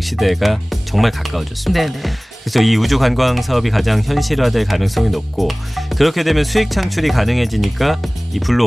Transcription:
Already playing: fingered electric bass E2
0.08 cabasa
0.18 open hi-hat, cabasa, low woodblock
0.34 cabasa
0.45 finger snap
0.60 open hi-hat
0.72 fingered electric bass G1, kick, open hi-hat, cabasa
0.74 cabasa
0.87 cabasa
0.98 low woodblock
1.13 fingered electric bass D2, open hi-hat, cabasa
1.25 finger snap, open hi-hat, cabasa
1.40 open hi-hat, cabasa
1.52 fingered electric bass G1
1.66 kick, open hi-hat
1.73 cabasa
1.78 open hi-hat, cabasa, low woodblock
1.94 open hi-hat, cabasa
2.05 kick
2.21 cabasa
2.31 open hi-hat, cabasa
2.47 cabasa
2.58 finger snap, low woodblock
2.73 open hi-hat, cabasa
2.75 open hi-hat
2.79 open hi-hat
2.81 open hi-hat
2.83 fingered electric bass A1, kick, open hi-hat
2.85 open hi-hat, cabasa
3.01 cabasa
3.25 fingered electric bass E1, open hi-hat, cabasa
3.37 finger snap, open hi-hat, low woodblock
3.53 open hi-hat, cabasa
3.64 fingered electric bass A1
3.79 kick, open hi-hat, cabasa
3.87 fingered electric bass A1, open hi-hat, cabasa
3.92 cabasa
3.96 cabasa
4.06 open hi-hat, cabasa
4.17 kick, low woodblock
4.33 cabasa
4.44 open hi-hat, cabasa
4.59 cabasa
4.70 finger snap
4.84 open hi-hat, cabasa
4.96 fingered electric bass D2, kick, open hi-hat, cabasa, low woodblock
5.12 open hi-hat, cabasa
5.38 fingered electric bass A1, open hi-hat, cabasa
5.49 finger snap, open hi-hat, cabasa
5.55 cabasa
5.59 cabasa
5.65 open hi-hat, cabasa
5.68 cabasa
5.73 fingered electric bass D2, cabasa, low woodblock
5.91 kick, open hi-hat, cabasa
6.03 open hi-hat, cabasa
6.18 open hi-hat, cabasa
6.30 fingered electric bass A1, kick
6.45 open hi-hat, cabasa
6.56 open hi-hat, cabasa, low woodblock
6.71 kick, cabasa
6.83 fingered electric bass G2, finger snap
6.97 fingered electric bass C2, open hi-hat, cabasa
7.06 fingered electric bass E2, kick, open hi-hat, cabasa, low woodblock
7.11 cabasa
7.15 cabasa
7.26 cabasa
7.44 cabasa
7.51 fingered electric bass B1, open hi-hat
7.62 finger snap, open hi-hat, cabasa
7.71 cabasa
7.78 open hi-hat, cabasa
7.84 cabasa
7.89 fingered electric bass E2, low woodblock
8.04 kick, open hi-hat, cabasa
8.15 fingered electric bass E2, open hi-hat, cabasa
8.30 open hi-hat, cabasa
8.42 kick

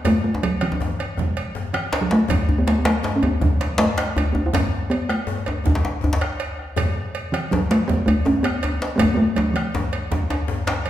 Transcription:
0.04 talking drum A3, bombo low, cowbell, djembe slap, djembe tone, high conga, djembe bass, low conga
0.24 talking drum A3
0.34 djembe tone
0.43 talking drum F#3, cowbell, djembe tone
0.61 talking drum E3, bombo rim, cowbell
0.72 djembe tone
0.80 djembe slap, djembe tone, djembe bass
0.99 bombo rim, cowbell
1.17 bombo rim, bombo low, djembe slap, djembe tone, high conga, low conga
1.36 bombo rim, cowbell, djembe slap
1.55 bombo rim, djembe slap, djembe bass
1.73 talking drum E3, bombo rim, cowbell, djembe slap
1.93 cowbell, djembe slap
2.01 talking drum F#3
2.11 talking drum A3, djembe slap
2.28 bombo rim, bombo low, cowbell, djembe slap, djembe tone, djembe bass
2.30 high conga, djembe bass, low conga
2.48 djembe slap, djembe bass
2.58 talking drum B3
2.67 talking drum A3, cowbell, djembe slap
2.78 talking drum B3
2.85 talking drum A3, bombo rim, cowbell, djembe slap
3.03 djembe slap, djembe bass
3.16 talking drum C#4
3.23 talking drum B3, cowbell, djembe bass
3.41 bombo rim, bombo low, djembe tone, high conga, djembe bass, low conga
3.61 cowbell, djembe slap
3.78 talking drum A3, bombo rim, djembe slap, djembe bass
3.98 bombo rim, cowbell, djembe slap, high conga
4.16 talking drum A3, cowbell, djembe bass
4.33 talking drum B3, bombo rim, djembe bass
4.46 talking drum E4
4.53 talking drum C#4, bombo rim, bombo low, cowbell, djembe slap, djembe tone, high conga, djembe bass, low conga
4.72 djembe slap
4.90 talking drum B3, cowbell
5.09 talking drum A3, bombo rim, cowbell
5.27 djembe slap, djembe bass
5.46 cowbell, djembe tone
5.64 bombo rim, bombo low, djembe tone, high conga, low conga, djembe bass
5.75 djembe slap
5.85 djembe tone
6.01 bombo rim, djembe slap, djembe bass
6.04 djembe bass
6.13 djembe slap
6.21 bombo rim, cowbell, high conga
6.40 cowbell, djembe slap
6.59 bombo rim
6.76 bombo rim, bombo low, cowbell, djembe slap, djembe tone, high conga, djembe bass, low conga
7.15 cowbell
7.32 talking drum E3, bombo rim, cowbell
7.51 talking drum F#3, djembe slap, djembe tone, djembe bass
7.71 talking drum A3, cowbell, djembe slap
7.88 talking drum B3, bombo rim, bombo low, djembe tone, high conga, low conga
8.06 talking drum A3, cowbell, djembe bass
8.25 talking drum C#4, bombo rim, djembe slap, djembe tone, djembe bass
8.43 talking drum B3, bombo rim, cowbell, high conga
8.63 cowbell, djembe slap, djembe tone
8.82 bombo rim, djembe slap
8.96 talking drum A3 B3, cowbell, djembe slap, djembe tone, djembe bass
9.00 bombo low, djembe tone, high conga, low conga
9.14 talking drum A3 B3
9.36 talking drum F#3, bombo rim, cowbell, djembe tone
9.50 talking drum E3 F#3
9.56 bombo rim, cowbell, djembe slap
9.74 djembe slap, djembe tone, djembe bass
9.93 cowbell
10.11 bombo low, high conga, djembe tone, low conga
10.30 cowbell, djembe tone
10.48 djembe slap, djembe bass
10.67 bombo rim, cowbell, djembe slap, djembe bass, low conga
10.86 cowbell, djembe slap, high conga

